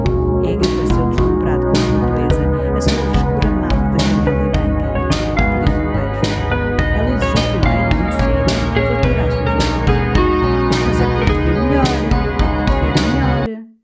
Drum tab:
SD |----o-------o---|----o-------o---|----o-------o---|----o-------o---|
FT |o--o--o-o----o--|o--o--o-o----o--|o--o--o-o----o--|o--o--o-o--o-o--|
BD |o-----o-o-------|o-----o-o-o-----|o-----o-o-------|o-----o-o-o-----|

SD |----o-------o---|----o-------o---|
FT |o--o--o-o----o--|o--o--o-o--o-o--|
BD |o-----o-o-------|o-----o-o-o-----|